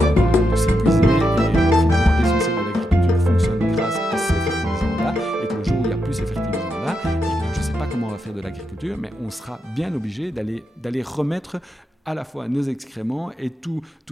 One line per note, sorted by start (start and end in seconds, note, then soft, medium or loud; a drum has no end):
0.00 0.11 D2 loud
0.00 0.11 A3 medium
0.00 0.11 A4 medium
0.00 0.11 C5 medium
0.00 0.08 D5 medium
0.00 0.08 D6 medium
0.00 maracas medium
0.16 0.64 A1 medium
0.16 0.45 F3 loud
0.16 0.45 F4 loud
0.16 0.82 C5 medium
0.16 0.45 F5 medium
0.16 0.82 C6 medium
0.16 high bongo medium
0.16 claves medium
0.16 maracas soft
0.34 cowbell loud
0.34 high bongo loud
0.34 high conga medium
0.34 maracas medium
0.52 0.80 A3 medium
0.52 0.80 A4 medium
0.52 0.80 C5 medium
0.68 0.98 A1 medium
0.68 cowbell medium
0.68 low conga medium
0.68 claves medium
0.68 maracas medium
0.86 1.00 E3 medium
0.86 1.00 E4 medium
0.86 1.01 E5 medium
0.86 low bongo loud
0.86 low conga medium
0.86 maracas soft
1.02 1.50 A1 loud
1.02 1.17 E3 medium
1.02 1.17 E4 medium
1.02 1.20 C5 loud
1.02 1.17 E5 medium
1.02 1.20 C6 medium
1.02 cowbell loud
1.02 high conga soft
1.02 claves medium
1.20 1.48 G3 medium
1.20 1.49 G4 medium
1.20 1.49 A4 medium
1.20 1.37 D5 medium
1.20 1.36 D6 medium
1.20 cowbell medium
1.20 high conga soft
1.37 1.46 E5 loud
1.37 1.45 E6 medium
1.37 cowbell medium
1.37 high conga loud
1.54 2.02 E2 loud
1.54 1.83 E3 loud
1.54 1.83 E4 loud
1.54 1.71 G4 medium
1.54 1.83 E5 loud
1.54 1.71 G5 medium
1.54 cowbell medium
1.72 1.80 A4 medium
1.72 1.79 A5 loud
1.72 cowbell loud
1.72 high conga soft
1.72 low conga medium
1.72 claves medium
1.89 2.17 G3 medium
1.89 2.17 G4 medium
1.89 2.22 G4 medium
1.89 2.17 A4 medium
1.89 2.21 G5 loud
1.89 high conga soft
1.89 low conga medium
2.06 2.36 D2 medium
2.06 cowbell medium
2.06 high conga medium
2.22 2.37 F3 loud
2.22 2.37 F4 loud
2.22 2.72 C5 medium
2.22 2.37 F5 loud
2.22 2.72 C6 medium
2.22 cowbell medium
2.22 high conga medium
2.40 2.54 F3 medium
2.40 2.54 F4 medium
2.40 2.54 F5 medium
2.40 cowbell loud
2.40 claves medium
2.57 2.85 A3 medium
2.57 2.85 A4 medium
2.57 2.86 C5 medium
2.57 high conga soft
2.75 cowbell medium
2.75 high conga loud
2.91 3.39 F2 loud
2.91 3.20 F3 medium
2.91 3.20 F4 medium
2.91 3.20 F5 medium
2.91 high conga soft
2.91 claves medium
3.09 cowbell loud
3.09 high conga soft
3.26 3.54 A3 medium
3.26 3.54 A4 medium
3.26 3.55 C5 medium
3.26 high conga soft
3.43 3.73 A1 medium
3.43 cowbell medium
3.43 high conga soft
3.43 claves medium
3.61 3.75 E3 loud
3.61 3.75 E4 medium
3.61 3.75 E5 loud
3.61 high conga medium
3.78 3.92 E3 medium
3.78 3.92 E4 medium
3.78 3.92 E5 medium
3.78 4.11 E5 loud
3.78 4.11 E6 medium
3.78 cowbell loud
3.78 high conga soft
3.78 claves medium
3.95 4.23 G3 medium
3.95 4.23 G4 medium
3.95 4.24 A4 medium
3.95 cowbell medium
3.95 high conga soft
4.12 4.47 G4 medium
4.12 4.46 G5 loud
4.12 cowbell medium
4.12 high conga loud
4.29 4.77 E2 loud
4.29 4.58 E3 medium
4.29 4.58 E4 loud
4.29 4.58 E5 loud
4.29 cowbell medium
4.47 4.64 G4 medium
4.47 4.63 G5 loud
4.47 cowbell loud
4.47 high conga soft
4.47 low conga medium
4.47 claves medium
4.64 4.92 G3 medium
4.64 4.92 G4 medium
4.64 4.93 A4 medium
4.64 5.12 C5 medium
4.64 5.12 C6 medium
4.64 high conga soft
4.64 low conga medium
4.81 5.11 D2 medium
4.81 cowbell medium
4.81 high conga medium
4.98 5.12 F3 loud
4.98 5.12 F4 loud
4.98 5.13 F5 loud
4.98 cowbell medium
4.98 high conga medium
5.15 5.29 F3 medium
5.15 5.30 F4 medium
5.15 5.48 D5 medium
5.15 5.30 F5 medium
5.15 5.49 D6 medium
5.15 cowbell loud
5.15 high conga soft
5.15 claves medium
5.33 5.61 A3 medium
5.33 5.61 A4 medium
5.33 5.61 C5 medium
5.33 high conga soft
5.50 cowbell medium
5.50 high conga loud
5.67 6.15 A1 loud
5.67 5.95 F3 loud
5.67 5.96 F4 medium
5.67 5.96 F5 medium
5.67 claves medium
5.84 cowbell loud
5.84 high conga soft
6.02 6.30 A3 medium
6.02 6.30 A4 medium
6.02 6.30 C5 medium
6.02 high conga soft
6.18 6.49 A1 medium
6.18 cowbell medium
6.18 high conga soft
6.18 claves medium
6.36 6.50 E3 medium
6.36 6.50 E4 loud
6.36 6.50 E5 loud
6.36 high conga medium
6.53 6.67 E3 medium
6.53 6.68 E4 medium
6.53 6.70 C5 loud
6.53 6.68 E5 medium
6.53 6.70 C6 medium
6.53 cowbell loud
6.53 claves medium
6.53 maracas medium
6.70 6.99 G3 medium
6.70 6.99 G4 medium
6.70 6.99 A4 medium
6.70 6.87 D5 medium
6.70 6.87 D6 medium
6.70 cowbell medium
6.70 high conga soft
6.70 maracas medium
6.87 7.06 E5 loud
6.87 7.06 E6 medium
6.87 cowbell medium
6.87 high conga loud
6.87 maracas medium
7.04 7.53 E2 medium
7.04 7.33 E3 loud
7.04 7.33 E4 loud
7.04 7.13 G4 medium
7.04 7.33 E5 medium
7.04 7.13 G5 loud
7.04 cowbell medium
7.04 maracas soft
7.22 7.39 A4 medium
7.22 7.38 A5 loud
7.22 cowbell loud
7.22 high conga soft
7.22 low conga medium
7.22 claves medium
7.22 maracas medium
7.39 7.68 G3 medium
7.39 7.68 G4 medium
7.39 7.72 G4 medium
7.39 7.68 A4 medium
7.39 7.72 G5 loud
7.39 high conga soft
7.39 maracas medium
7.56 7.87 D2 loud
7.56 cowbell medium
7.56 high conga medium
7.56 maracas medium
7.73 7.88 F3 loud
7.73 7.88 F4 loud
7.73 8.22 C5 loud
7.73 7.88 F5 loud
7.73 8.22 C6 medium
7.73 cowbell medium
7.73 high conga medium
7.73 maracas soft
7.90 8.05 F3 medium
7.90 8.05 F4 medium
7.90 8.05 F5 medium
7.90 cowbell loud
7.90 high conga soft
7.90 claves medium
7.90 maracas medium
8.08 8.36 A3 medium
8.08 8.37 A4 medium
8.08 8.37 C5 medium
8.08 high conga soft
8.08 maracas medium
8.25 cowbell medium
8.25 high conga loud
8.25 maracas medium
8.42 8.91 D2 medium
8.42 8.71 F3 loud
8.42 8.71 F4 loud
8.42 8.71 F5 loud
8.42 high conga soft
8.42 claves medium
8.42 maracas soft
8.59 cowbell loud
8.59 high conga soft
8.59 maracas medium
8.77 9.05 A3 medium
8.77 9.05 A4 medium
8.77 9.06 C5 medium
8.77 high conga soft
8.94 9.24 A1 loud
8.94 cowbell medium
8.94 high conga soft
8.94 claves medium
8.94 maracas medium
9.11 9.25 E3 loud
9.11 9.25 E4 loud
9.11 9.26 E5 loud
9.11 high conga medium
9.11 maracas soft
9.28 9.42 E3 medium
9.28 9.43 E4 medium
9.28 9.43 E5 medium
9.28 9.61 E5 loud
9.28 9.61 E6 medium
9.28 cowbell loud
9.28 claves medium
9.28 maracas medium
9.45 9.74 G3 medium
9.45 9.74 G4 medium
9.45 9.74 A4 medium
9.45 cowbell medium
9.45 high conga soft
9.45 maracas medium
9.63 9.96 G4 medium
9.63 9.96 G5 loud
9.63 cowbell medium
9.63 high conga loud
9.63 maracas medium
9.80 10.28 E2 medium
9.80 10.09 E3 medium
9.80 10.09 E4 loud
9.80 10.09 E5 medium
9.80 cowbell medium
9.80 maracas soft
9.97 10.06 G4 medium
9.97 10.06 G5 loud
9.97 cowbell loud
9.97 high conga soft
9.97 low conga medium
9.97 claves medium
9.97 maracas medium
10.14 10.43 G3 medium
10.14 10.43 G4 medium
10.14 10.43 A4 medium
10.14 10.31 E5 medium
10.14 10.31 E6 medium
10.14 high conga soft
10.14 maracas medium
10.31 10.62 D2 medium
10.31 10.49 C5 medium
10.31 10.50 C6 medium
10.31 cowbell medium
10.31 high conga medium
10.31 maracas medium
10.49 10.63 F3 loud
10.49 10.64 F4 loud
10.49 10.98 D5 loud
10.49 10.64 F5 loud
10.49 10.98 D6 medium
10.49 cowbell medium
10.49 high conga medium
10.49 maracas soft
10.66 10.81 F3 medium
10.66 10.81 F4 medium
10.66 10.81 F5 medium
10.66 cowbell loud
10.66 claves medium
10.66 maracas medium
10.84 11.12 A3 medium
10.84 11.12 A4 medium
10.84 11.12 C5 medium
10.84 high conga soft
11.01 11.10 D5 medium
11.01 11.10 D6 medium
11.01 cowbell medium
11.01 high conga loud
11.01 maracas medium
11.18 11.66 A1 medium
11.18 11.46 F3 medium
11.18 11.47 F4 loud
11.18 11.84 C5 medium
11.18 11.47 F5 loud
11.18 11.84 C6 medium
11.18 high conga soft
11.18 claves medium
11.18 maracas soft
11.35 cowbell loud
11.35 maracas medium
11.53 11.81 A3 medium
11.53 11.81 A4 medium
11.53 11.81 C5 medium
11.53 high conga soft
11.70 12.00 D2 medium
11.70 cowbell medium
11.70 high conga soft
11.70 claves medium
11.70 maracas medium
11.87 12.01 F3 loud
11.87 12.01 F4 medium
11.87 12.02 F5 medium
11.87 high conga loud
11.87 maracas soft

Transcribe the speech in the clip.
s'épuiser et euh, finalement l'essentiel de l'agriculture fonctionne grâce à ces fertilisants-là et que le jour où il n'y a plus ces fertilisants-là, eh bien, je ne sais pas comment on va faire de l'agriculture, mais on sera bien obligé d'aller remettre à la fois nos excréments et tous